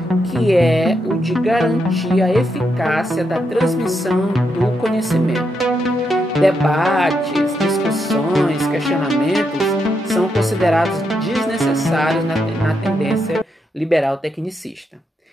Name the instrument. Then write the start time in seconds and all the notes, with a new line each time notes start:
synth arpeggio sound
0.10 F#3
0.35 B2
0.60 B2
0.85 A3
1.10 E3
1.35 B3
1.60 E3
1.85 F#3
2.10 F#3
2.35 B2
2.60 B2
2.85 A3
3.10 E3
3.36 B3
3.60 E3
3.85 F#3
4.10 F#3
4.35 B2
4.61 B2
4.85 A3
5.10 E3
5.35 B3
5.60 B3
5.85 B3
6.10 F#4
6.35 D3
6.60 D3
6.85 C#4
7.10 D4
7.35 D4
7.60 G3
7.85 A3
8.10 A3
8.35 D3
8.60 D3
8.85 C#4
9.10 D4
9.35 D4
9.60 G3
9.85 A3
10.10 A3
10.35 A2
10.60 A2
10.85 G3
11.10 A3
11.35 A3
11.60 C#3
11.85 E3
12.10 E3
12.35 A2
12.60 A2
12.85 G3
13.10 A3
13.35 A3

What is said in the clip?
que é o de garantir a eficácia da transmissão do conhecimento. Debates, discussões, questionamentos são considerados desnecessários na, na tendência liberal tecnicista.